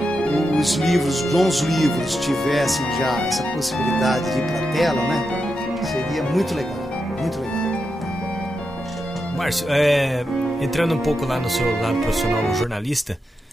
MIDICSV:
0, 0, Header, 1, 4, 480
1, 0, Start_track
1, 0, Key_signature, -5, "minor"
1, 0, Tempo, 532387
1, 1440, Time_signature, 4, 2, 24, 8
1, 6720, Tempo, 561272
1, 9120, Tempo, 538600
1, 11239, End_track
2, 0, Start_track
2, 0, Title_t, "Violin"
2, 0, Program_c, 0, 40
2, 0, Note_on_c, 0, 80, 113
2, 240, Note_on_c, 0, 77, 111
2, 254, Note_off_c, 0, 80, 0
2, 469, Note_off_c, 0, 77, 0
2, 474, Note_on_c, 0, 80, 118
2, 546, Note_off_c, 0, 80, 0
2, 718, Note_on_c, 0, 78, 110
2, 953, Note_off_c, 0, 78, 0
2, 958, Note_on_c, 0, 77, 117
2, 1428, Note_off_c, 0, 77, 0
2, 1437, Note_on_c, 0, 77, 120
2, 1800, Note_on_c, 0, 75, 95
2, 1813, Note_off_c, 0, 77, 0
2, 1905, Note_off_c, 0, 75, 0
2, 1910, Note_on_c, 0, 73, 124
2, 2390, Note_on_c, 0, 82, 125
2, 2404, Note_off_c, 0, 73, 0
2, 2866, Note_on_c, 0, 78, 127
2, 2880, Note_off_c, 0, 82, 0
2, 2986, Note_on_c, 0, 80, 114
2, 3000, Note_off_c, 0, 78, 0
2, 3098, Note_off_c, 0, 80, 0
2, 3103, Note_on_c, 0, 82, 115
2, 3175, Note_off_c, 0, 82, 0
2, 3340, Note_on_c, 0, 81, 127
2, 3710, Note_on_c, 0, 77, 112
2, 3723, Note_off_c, 0, 81, 0
2, 3820, Note_off_c, 0, 77, 0
2, 3825, Note_on_c, 0, 75, 114
2, 4301, Note_on_c, 0, 82, 119
2, 4314, Note_off_c, 0, 75, 0
2, 4780, Note_on_c, 0, 78, 114
2, 4793, Note_off_c, 0, 82, 0
2, 4896, Note_on_c, 0, 80, 98
2, 4909, Note_off_c, 0, 78, 0
2, 5008, Note_off_c, 0, 80, 0
2, 5014, Note_on_c, 0, 82, 111
2, 5086, Note_off_c, 0, 82, 0
2, 5261, Note_on_c, 0, 75, 107
2, 5625, Note_off_c, 0, 75, 0
2, 5634, Note_on_c, 0, 73, 99
2, 5683, Note_off_c, 0, 73, 0
2, 5750, Note_on_c, 0, 72, 102
2, 6224, Note_off_c, 0, 72, 0
2, 6231, Note_on_c, 0, 79, 95
2, 6303, Note_off_c, 0, 79, 0
2, 6469, Note_on_c, 0, 76, 97
2, 6541, Note_off_c, 0, 76, 0
2, 6713, Note_on_c, 0, 81, 105
2, 6959, Note_on_c, 0, 79, 86
2, 6971, Note_off_c, 0, 81, 0
2, 7197, Note_off_c, 0, 79, 0
2, 7202, Note_on_c, 0, 79, 94
2, 7684, Note_on_c, 0, 77, 90
2, 7697, Note_off_c, 0, 79, 0
2, 8885, Note_off_c, 0, 77, 0
2, 9125, Note_on_c, 0, 73, 84
2, 9461, Note_off_c, 0, 73, 0
2, 9488, Note_on_c, 0, 72, 76
2, 9614, Note_on_c, 0, 70, 89
2, 9627, Note_off_c, 0, 72, 0
2, 10092, Note_on_c, 0, 77, 92
2, 10106, Note_off_c, 0, 70, 0
2, 10571, Note_on_c, 0, 73, 109
2, 10584, Note_off_c, 0, 77, 0
2, 10692, Note_on_c, 0, 75, 96
2, 10705, Note_off_c, 0, 73, 0
2, 10803, Note_off_c, 0, 75, 0
2, 10808, Note_on_c, 0, 77, 103
2, 11040, Note_on_c, 0, 78, 125
2, 11054, Note_off_c, 0, 77, 0
2, 11239, Note_off_c, 0, 78, 0
2, 11239, End_track
3, 0, Start_track
3, 0, Title_t, "Grand piano"
3, 0, Program_c, 1, 0
3, 0, Control_c, 1, 64, 127
3, 0, Note_on_c, 1, 61, 68
3, 0, Note_on_c, 1, 65, 62
3, 0, Note_on_c, 1, 68, 59
3, 2, Note_off_c, 1, 68, 0
3, 2, Note_on_c, 1, 68, 66
3, 142, Note_off_c, 1, 61, 0
3, 144, Note_off_c, 1, 65, 0
3, 146, Note_off_c, 1, 68, 0
3, 159, Note_on_c, 1, 61, 63
3, 161, Note_on_c, 1, 65, 66
3, 166, Note_on_c, 1, 68, 74
3, 302, Note_off_c, 1, 61, 0
3, 305, Note_off_c, 1, 65, 0
3, 308, Note_off_c, 1, 68, 0
3, 315, Note_on_c, 1, 61, 64
3, 321, Note_on_c, 1, 65, 64
3, 323, Note_on_c, 1, 68, 63
3, 462, Note_off_c, 1, 61, 0
3, 466, Note_off_c, 1, 65, 0
3, 467, Note_off_c, 1, 68, 0
3, 470, Note_on_c, 1, 41, 72
3, 632, Note_off_c, 1, 41, 0
3, 635, Note_on_c, 1, 61, 65
3, 638, Note_on_c, 1, 65, 60
3, 642, Note_on_c, 1, 68, 63
3, 783, Note_off_c, 1, 61, 0
3, 784, Note_off_c, 1, 65, 0
3, 786, Note_off_c, 1, 68, 0
3, 797, Note_on_c, 1, 61, 64
3, 797, Note_on_c, 1, 65, 59
3, 802, Note_on_c, 1, 68, 70
3, 938, Note_off_c, 1, 61, 0
3, 942, Note_off_c, 1, 65, 0
3, 946, Note_off_c, 1, 68, 0
3, 951, Note_on_c, 1, 61, 59
3, 956, Note_on_c, 1, 65, 59
3, 961, Note_on_c, 1, 68, 57
3, 1099, Note_off_c, 1, 61, 0
3, 1102, Note_off_c, 1, 65, 0
3, 1105, Note_off_c, 1, 68, 0
3, 1116, Note_on_c, 1, 61, 55
3, 1117, Note_on_c, 1, 65, 65
3, 1123, Note_on_c, 1, 68, 68
3, 1262, Note_off_c, 1, 61, 0
3, 1262, Note_off_c, 1, 65, 0
3, 1265, Note_off_c, 1, 68, 0
3, 1276, Note_on_c, 1, 61, 57
3, 1278, Note_on_c, 1, 65, 58
3, 1281, Note_on_c, 1, 68, 54
3, 1422, Note_off_c, 1, 61, 0
3, 1423, Note_off_c, 1, 65, 0
3, 1424, Note_off_c, 1, 68, 0
3, 1436, Note_on_c, 1, 37, 80
3, 1457, Control_c, 1, 64, 0
3, 1593, Note_off_c, 1, 37, 0
3, 1595, Note_on_c, 1, 61, 58
3, 1598, Note_on_c, 1, 65, 60
3, 1599, Note_on_c, 1, 70, 70
3, 1613, Control_c, 1, 64, 127
3, 1740, Note_off_c, 1, 61, 0
3, 1743, Note_off_c, 1, 65, 0
3, 1744, Note_off_c, 1, 70, 0
3, 1754, Note_on_c, 1, 61, 57
3, 1758, Note_on_c, 1, 65, 62
3, 1763, Note_on_c, 1, 70, 67
3, 1900, Note_off_c, 1, 61, 0
3, 1902, Note_off_c, 1, 65, 0
3, 1905, Note_off_c, 1, 70, 0
3, 1915, Note_on_c, 1, 61, 69
3, 1917, Note_on_c, 1, 65, 64
3, 1922, Note_on_c, 1, 70, 76
3, 2060, Note_off_c, 1, 61, 0
3, 2061, Note_off_c, 1, 65, 0
3, 2064, Note_off_c, 1, 70, 0
3, 2074, Note_on_c, 1, 61, 63
3, 2077, Note_on_c, 1, 65, 63
3, 2082, Note_on_c, 1, 70, 79
3, 2219, Note_off_c, 1, 61, 0
3, 2220, Note_off_c, 1, 65, 0
3, 2223, Note_off_c, 1, 70, 0
3, 2234, Note_on_c, 1, 61, 69
3, 2238, Note_on_c, 1, 65, 66
3, 2241, Note_on_c, 1, 70, 71
3, 2379, Note_off_c, 1, 61, 0
3, 2381, Note_off_c, 1, 65, 0
3, 2382, Note_off_c, 1, 70, 0
3, 2390, Note_on_c, 1, 39, 88
3, 2413, Control_c, 1, 64, 0
3, 2547, Note_off_c, 1, 39, 0
3, 2554, Note_on_c, 1, 60, 59
3, 2556, Note_on_c, 1, 66, 65
3, 2560, Note_on_c, 1, 72, 70
3, 2582, Control_c, 1, 64, 127
3, 2694, Note_off_c, 1, 60, 0
3, 2700, Note_off_c, 1, 66, 0
3, 2701, Note_off_c, 1, 72, 0
3, 2708, Note_on_c, 1, 60, 63
3, 2714, Note_on_c, 1, 66, 58
3, 2718, Note_on_c, 1, 72, 64
3, 2855, Note_off_c, 1, 60, 0
3, 2858, Note_off_c, 1, 66, 0
3, 2861, Note_off_c, 1, 72, 0
3, 2869, Note_on_c, 1, 60, 58
3, 2873, Note_on_c, 1, 66, 62
3, 2876, Note_on_c, 1, 72, 68
3, 3013, Note_off_c, 1, 60, 0
3, 3016, Note_off_c, 1, 66, 0
3, 3019, Note_off_c, 1, 72, 0
3, 3026, Note_on_c, 1, 60, 64
3, 3029, Note_on_c, 1, 66, 66
3, 3034, Note_on_c, 1, 72, 59
3, 3174, Note_off_c, 1, 60, 0
3, 3176, Note_off_c, 1, 66, 0
3, 3178, Note_off_c, 1, 72, 0
3, 3191, Note_on_c, 1, 60, 58
3, 3193, Note_on_c, 1, 66, 55
3, 3196, Note_on_c, 1, 72, 67
3, 3337, Note_off_c, 1, 60, 0
3, 3338, Note_off_c, 1, 66, 0
3, 3340, Note_off_c, 1, 72, 0
3, 3348, Note_on_c, 1, 39, 91
3, 3373, Control_c, 1, 64, 0
3, 3506, Note_off_c, 1, 39, 0
3, 3509, Control_c, 1, 64, 127
3, 3513, Note_on_c, 1, 60, 52
3, 3517, Note_on_c, 1, 65, 60
3, 3522, Note_on_c, 1, 72, 67
3, 3658, Note_off_c, 1, 60, 0
3, 3660, Note_off_c, 1, 65, 0
3, 3662, Note_off_c, 1, 72, 0
3, 3673, Note_on_c, 1, 60, 58
3, 3678, Note_on_c, 1, 65, 64
3, 3680, Note_on_c, 1, 72, 66
3, 3815, Note_off_c, 1, 60, 0
3, 3820, Note_off_c, 1, 65, 0
3, 3821, Note_off_c, 1, 72, 0
3, 3829, Note_on_c, 1, 60, 67
3, 3834, Note_on_c, 1, 65, 64
3, 3839, Note_on_c, 1, 72, 75
3, 3974, Note_off_c, 1, 60, 0
3, 3977, Note_off_c, 1, 65, 0
3, 3979, Note_off_c, 1, 72, 0
3, 3994, Note_on_c, 1, 60, 68
3, 3997, Note_on_c, 1, 65, 62
3, 4000, Note_on_c, 1, 72, 75
3, 4135, Note_off_c, 1, 60, 0
3, 4137, Note_off_c, 1, 65, 0
3, 4138, Note_off_c, 1, 72, 0
3, 4149, Note_on_c, 1, 60, 61
3, 4152, Note_on_c, 1, 65, 60
3, 4157, Note_on_c, 1, 72, 70
3, 4291, Note_off_c, 1, 60, 0
3, 4293, Note_off_c, 1, 65, 0
3, 4296, Note_off_c, 1, 72, 0
3, 4306, Note_on_c, 1, 37, 83
3, 4325, Control_c, 1, 64, 0
3, 4460, Note_off_c, 1, 37, 0
3, 4468, Note_on_c, 1, 58, 63
3, 4473, Note_on_c, 1, 65, 65
3, 4477, Note_on_c, 1, 73, 77
3, 4481, Control_c, 1, 64, 127
3, 4605, Note_off_c, 1, 58, 0
3, 4609, Note_off_c, 1, 65, 0
3, 4614, Note_off_c, 1, 73, 0
3, 4619, Note_on_c, 1, 58, 61
3, 4622, Note_on_c, 1, 65, 59
3, 4627, Note_on_c, 1, 73, 68
3, 4764, Note_off_c, 1, 58, 0
3, 4765, Note_off_c, 1, 65, 0
3, 4768, Note_off_c, 1, 73, 0
3, 4783, Note_on_c, 1, 58, 58
3, 4787, Note_on_c, 1, 65, 56
3, 4790, Note_on_c, 1, 73, 65
3, 4927, Note_off_c, 1, 58, 0
3, 4929, Note_off_c, 1, 65, 0
3, 4930, Note_off_c, 1, 73, 0
3, 4941, Note_on_c, 1, 58, 52
3, 4945, Note_on_c, 1, 65, 56
3, 4948, Note_on_c, 1, 73, 61
3, 5087, Note_off_c, 1, 58, 0
3, 5089, Note_off_c, 1, 65, 0
3, 5091, Note_off_c, 1, 73, 0
3, 5102, Note_on_c, 1, 58, 61
3, 5106, Note_on_c, 1, 65, 58
3, 5111, Note_on_c, 1, 73, 58
3, 5250, Note_off_c, 1, 58, 0
3, 5252, Note_off_c, 1, 65, 0
3, 5255, Note_off_c, 1, 73, 0
3, 5262, Note_on_c, 1, 39, 78
3, 5284, Control_c, 1, 64, 0
3, 5423, Note_off_c, 1, 39, 0
3, 5429, Note_on_c, 1, 58, 54
3, 5432, Note_on_c, 1, 66, 56
3, 5434, Note_on_c, 1, 72, 68
3, 5450, Control_c, 1, 64, 127
3, 5577, Note_off_c, 1, 58, 0
3, 5578, Note_off_c, 1, 66, 0
3, 5580, Note_off_c, 1, 72, 0
3, 5595, Note_on_c, 1, 58, 61
3, 5599, Note_on_c, 1, 66, 61
3, 5602, Note_on_c, 1, 72, 67
3, 5741, Note_off_c, 1, 58, 0
3, 5743, Note_off_c, 1, 66, 0
3, 5745, Note_off_c, 1, 72, 0
3, 5754, Note_on_c, 1, 58, 57
3, 5760, Note_on_c, 1, 66, 57
3, 5765, Note_on_c, 1, 72, 63
3, 5901, Note_off_c, 1, 58, 0
3, 5904, Note_off_c, 1, 66, 0
3, 5907, Note_off_c, 1, 72, 0
3, 5916, Note_on_c, 1, 58, 61
3, 5919, Note_on_c, 1, 66, 59
3, 5922, Note_on_c, 1, 72, 74
3, 6061, Note_off_c, 1, 58, 0
3, 6062, Note_off_c, 1, 66, 0
3, 6064, Note_off_c, 1, 72, 0
3, 6080, Note_on_c, 1, 58, 58
3, 6084, Note_on_c, 1, 66, 57
3, 6086, Note_on_c, 1, 72, 63
3, 6223, Note_off_c, 1, 58, 0
3, 6225, Note_off_c, 1, 66, 0
3, 6226, Note_off_c, 1, 72, 0
3, 6236, Note_on_c, 1, 40, 74
3, 6255, Control_c, 1, 64, 0
3, 6392, Note_off_c, 1, 40, 0
3, 6394, Note_on_c, 1, 58, 53
3, 6396, Note_on_c, 1, 67, 56
3, 6400, Control_c, 1, 64, 127
3, 6402, Note_on_c, 1, 72, 54
3, 6541, Note_off_c, 1, 58, 0
3, 6542, Note_off_c, 1, 67, 0
3, 6545, Note_off_c, 1, 72, 0
3, 6557, Note_on_c, 1, 58, 47
3, 6559, Note_on_c, 1, 67, 49
3, 6564, Note_on_c, 1, 72, 58
3, 6705, Note_off_c, 1, 58, 0
3, 6706, Note_off_c, 1, 67, 0
3, 6709, Note_off_c, 1, 72, 0
3, 6720, Note_on_c, 1, 58, 52
3, 6726, Note_on_c, 1, 67, 52
3, 6728, Note_on_c, 1, 72, 55
3, 6863, Note_off_c, 1, 58, 0
3, 6866, Note_off_c, 1, 67, 0
3, 6867, Note_off_c, 1, 72, 0
3, 6879, Note_on_c, 1, 58, 51
3, 6883, Note_on_c, 1, 67, 48
3, 6886, Note_on_c, 1, 72, 57
3, 7023, Note_off_c, 1, 58, 0
3, 7025, Note_off_c, 1, 67, 0
3, 7027, Note_off_c, 1, 72, 0
3, 7040, Note_on_c, 1, 58, 46
3, 7043, Note_on_c, 1, 67, 53
3, 7045, Note_on_c, 1, 72, 52
3, 7185, Note_off_c, 1, 58, 0
3, 7187, Note_off_c, 1, 67, 0
3, 7188, Note_off_c, 1, 72, 0
3, 7199, Note_on_c, 1, 41, 72
3, 7220, Control_c, 1, 64, 0
3, 7352, Control_c, 1, 64, 127
3, 7358, Note_off_c, 1, 41, 0
3, 7365, Note_on_c, 1, 58, 52
3, 7370, Note_on_c, 1, 70, 47
3, 7374, Note_on_c, 1, 73, 51
3, 7511, Note_off_c, 1, 58, 0
3, 7513, Note_off_c, 1, 70, 0
3, 7515, Note_off_c, 1, 73, 0
3, 7529, Note_on_c, 1, 58, 50
3, 7532, Note_on_c, 1, 70, 52
3, 7537, Note_on_c, 1, 73, 52
3, 7674, Note_off_c, 1, 58, 0
3, 7675, Note_off_c, 1, 70, 0
3, 7677, Note_off_c, 1, 73, 0
3, 7690, Note_on_c, 1, 58, 52
3, 7694, Note_on_c, 1, 70, 47
3, 7695, Note_on_c, 1, 73, 61
3, 7834, Note_off_c, 1, 58, 0
3, 7836, Note_off_c, 1, 70, 0
3, 7836, Note_off_c, 1, 73, 0
3, 7849, Note_on_c, 1, 58, 55
3, 7852, Note_on_c, 1, 70, 55
3, 7856, Note_on_c, 1, 73, 61
3, 7993, Note_off_c, 1, 58, 0
3, 7995, Note_off_c, 1, 70, 0
3, 7997, Note_off_c, 1, 73, 0
3, 8012, Note_on_c, 1, 58, 53
3, 8015, Note_on_c, 1, 70, 52
3, 8018, Note_on_c, 1, 73, 54
3, 8154, Note_off_c, 1, 58, 0
3, 8156, Note_off_c, 1, 70, 0
3, 8157, Note_off_c, 1, 73, 0
3, 8173, Note_on_c, 1, 41, 66
3, 8185, Control_c, 1, 64, 0
3, 8326, Note_off_c, 1, 41, 0
3, 8334, Note_on_c, 1, 60, 52
3, 8338, Note_on_c, 1, 69, 49
3, 8342, Note_on_c, 1, 72, 58
3, 8352, Control_c, 1, 64, 127
3, 8475, Note_off_c, 1, 60, 0
3, 8477, Note_off_c, 1, 69, 0
3, 8479, Note_off_c, 1, 72, 0
3, 8490, Note_on_c, 1, 60, 52
3, 8493, Note_on_c, 1, 69, 49
3, 8497, Note_on_c, 1, 72, 54
3, 8633, Note_off_c, 1, 60, 0
3, 8634, Note_off_c, 1, 69, 0
3, 8636, Note_off_c, 1, 72, 0
3, 8654, Note_on_c, 1, 60, 45
3, 8659, Note_on_c, 1, 69, 46
3, 8659, Note_on_c, 1, 72, 51
3, 8794, Note_off_c, 1, 60, 0
3, 8797, Note_off_c, 1, 69, 0
3, 8798, Note_off_c, 1, 72, 0
3, 8814, Note_on_c, 1, 60, 47
3, 8818, Note_on_c, 1, 69, 47
3, 8821, Note_on_c, 1, 72, 49
3, 8955, Note_off_c, 1, 60, 0
3, 8957, Note_off_c, 1, 69, 0
3, 8958, Note_off_c, 1, 72, 0
3, 8968, Note_on_c, 1, 60, 51
3, 8973, Note_on_c, 1, 69, 42
3, 8977, Note_on_c, 1, 72, 50
3, 9108, Note_off_c, 1, 60, 0
3, 9111, Note_off_c, 1, 69, 0
3, 9113, Note_off_c, 1, 72, 0
3, 9125, Note_on_c, 1, 46, 83
3, 9139, Control_c, 1, 64, 0
3, 9279, Control_c, 1, 64, 127
3, 9280, Note_off_c, 1, 46, 0
3, 9283, Note_on_c, 1, 61, 53
3, 9286, Note_on_c, 1, 65, 54
3, 9289, Note_on_c, 1, 70, 60
3, 9428, Note_off_c, 1, 61, 0
3, 9430, Note_off_c, 1, 65, 0
3, 9432, Note_off_c, 1, 70, 0
3, 9446, Note_on_c, 1, 61, 55
3, 9449, Note_on_c, 1, 65, 52
3, 9453, Note_on_c, 1, 70, 55
3, 9590, Note_off_c, 1, 61, 0
3, 9592, Note_off_c, 1, 65, 0
3, 9594, Note_off_c, 1, 70, 0
3, 9604, Note_on_c, 1, 61, 60
3, 9609, Note_on_c, 1, 65, 65
3, 9612, Note_on_c, 1, 70, 59
3, 9750, Note_off_c, 1, 61, 0
3, 9753, Note_off_c, 1, 65, 0
3, 9754, Note_off_c, 1, 70, 0
3, 9769, Note_on_c, 1, 61, 66
3, 9771, Note_on_c, 1, 65, 64
3, 9774, Note_on_c, 1, 70, 66
3, 9914, Note_off_c, 1, 61, 0
3, 9915, Note_off_c, 1, 65, 0
3, 9917, Note_off_c, 1, 70, 0
3, 9936, Note_on_c, 1, 61, 62
3, 9937, Note_on_c, 1, 65, 60
3, 9943, Note_on_c, 1, 70, 67
3, 10078, Note_off_c, 1, 61, 0
3, 10078, Note_off_c, 1, 65, 0
3, 10082, Note_off_c, 1, 70, 0
3, 10091, Note_on_c, 1, 41, 69
3, 10246, Note_off_c, 1, 41, 0
3, 10254, Note_on_c, 1, 61, 64
3, 10257, Note_on_c, 1, 65, 64
3, 10260, Note_on_c, 1, 70, 68
3, 10395, Note_off_c, 1, 61, 0
3, 10397, Note_off_c, 1, 65, 0
3, 10398, Note_off_c, 1, 70, 0
3, 10410, Note_on_c, 1, 61, 61
3, 10413, Note_on_c, 1, 65, 58
3, 10418, Note_on_c, 1, 70, 66
3, 10552, Note_off_c, 1, 61, 0
3, 10554, Note_off_c, 1, 65, 0
3, 10556, Note_off_c, 1, 70, 0
3, 10570, Note_on_c, 1, 61, 61
3, 10575, Note_on_c, 1, 65, 60
3, 10577, Note_on_c, 1, 70, 63
3, 10712, Note_off_c, 1, 61, 0
3, 10714, Note_off_c, 1, 65, 0
3, 10715, Note_off_c, 1, 70, 0
3, 10732, Note_on_c, 1, 61, 65
3, 10734, Note_on_c, 1, 65, 57
3, 10739, Note_on_c, 1, 70, 69
3, 10873, Note_off_c, 1, 61, 0
3, 10874, Note_off_c, 1, 65, 0
3, 10876, Note_off_c, 1, 70, 0
3, 10890, Note_on_c, 1, 61, 62
3, 10893, Note_on_c, 1, 65, 60
3, 10896, Note_on_c, 1, 70, 65
3, 11031, Note_off_c, 1, 61, 0
3, 11032, Note_off_c, 1, 65, 0
3, 11034, Note_off_c, 1, 70, 0
3, 11049, Note_on_c, 1, 39, 89
3, 11061, Control_c, 1, 64, 0
3, 11200, Note_off_c, 1, 39, 0
3, 11205, Note_on_c, 1, 63, 68
3, 11209, Note_on_c, 1, 66, 67
3, 11221, Control_c, 1, 64, 127
3, 11239, Note_off_c, 1, 63, 0
3, 11239, Note_off_c, 1, 66, 0
3, 11239, End_track
4, 0, Start_track
4, 0, Title_t, "Cello"
4, 0, Program_c, 2, 42
4, 0, Note_on_c, 2, 56, 95
4, 235, Note_off_c, 2, 56, 0
4, 241, Note_on_c, 2, 53, 88
4, 477, Note_off_c, 2, 53, 0
4, 481, Note_on_c, 2, 56, 97
4, 722, Note_on_c, 2, 54, 95
4, 736, Note_off_c, 2, 56, 0
4, 960, Note_on_c, 2, 53, 96
4, 974, Note_off_c, 2, 54, 0
4, 1433, Note_off_c, 2, 53, 0
4, 1438, Note_on_c, 2, 53, 94
4, 1799, Note_on_c, 2, 51, 80
4, 1813, Note_off_c, 2, 53, 0
4, 1915, Note_off_c, 2, 51, 0
4, 1921, Note_on_c, 2, 49, 85
4, 2404, Note_on_c, 2, 58, 104
4, 2417, Note_off_c, 2, 49, 0
4, 2873, Note_on_c, 2, 54, 93
4, 2887, Note_off_c, 2, 58, 0
4, 2995, Note_on_c, 2, 56, 91
4, 3008, Note_off_c, 2, 54, 0
4, 3110, Note_off_c, 2, 56, 0
4, 3116, Note_on_c, 2, 58, 86
4, 3188, Note_off_c, 2, 58, 0
4, 3357, Note_on_c, 2, 57, 93
4, 3718, Note_on_c, 2, 53, 86
4, 3732, Note_off_c, 2, 57, 0
4, 3829, Note_on_c, 2, 51, 98
4, 3842, Note_off_c, 2, 53, 0
4, 4305, Note_on_c, 2, 58, 121
4, 4319, Note_off_c, 2, 51, 0
4, 4770, Note_off_c, 2, 58, 0
4, 4775, Note_on_c, 2, 54, 94
4, 4890, Note_off_c, 2, 54, 0
4, 4896, Note_on_c, 2, 56, 78
4, 4945, Note_off_c, 2, 56, 0
4, 5021, Note_on_c, 2, 58, 102
4, 5262, Note_on_c, 2, 51, 88
4, 5275, Note_off_c, 2, 58, 0
4, 5631, Note_on_c, 2, 49, 82
4, 5644, Note_off_c, 2, 51, 0
4, 5750, Note_on_c, 2, 48, 75
4, 5764, Note_off_c, 2, 49, 0
4, 6232, Note_off_c, 2, 48, 0
4, 6237, Note_on_c, 2, 55, 91
4, 6462, Note_off_c, 2, 55, 0
4, 6467, Note_on_c, 2, 52, 72
4, 6539, Note_off_c, 2, 52, 0
4, 6712, Note_on_c, 2, 57, 95
4, 6958, Note_on_c, 2, 55, 73
4, 6971, Note_off_c, 2, 57, 0
4, 7191, Note_off_c, 2, 55, 0
4, 7197, Note_on_c, 2, 55, 82
4, 7687, Note_on_c, 2, 53, 70
4, 7699, Note_off_c, 2, 55, 0
4, 8886, Note_off_c, 2, 53, 0
4, 9120, Note_on_c, 2, 61, 94
4, 9458, Note_off_c, 2, 61, 0
4, 9485, Note_on_c, 2, 60, 91
4, 9534, Note_off_c, 2, 60, 0
4, 9601, Note_on_c, 2, 58, 98
4, 10078, Note_off_c, 2, 58, 0
4, 10092, Note_on_c, 2, 65, 102
4, 10559, Note_off_c, 2, 65, 0
4, 10569, Note_on_c, 2, 61, 96
4, 10689, Note_on_c, 2, 63, 101
4, 10703, Note_off_c, 2, 61, 0
4, 10808, Note_on_c, 2, 65, 108
4, 10821, Note_off_c, 2, 63, 0
4, 11043, Note_on_c, 2, 66, 107
4, 11056, Note_off_c, 2, 65, 0
4, 11239, Note_off_c, 2, 66, 0
4, 11239, End_track
0, 0, End_of_file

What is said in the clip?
os livros, os bons livros tivessem já essa possibilidade de ir para a tela, né? Seria muito é. legal, muito legal. Márcio, é, entrando um pouco lá no seu lado profissional jornalista,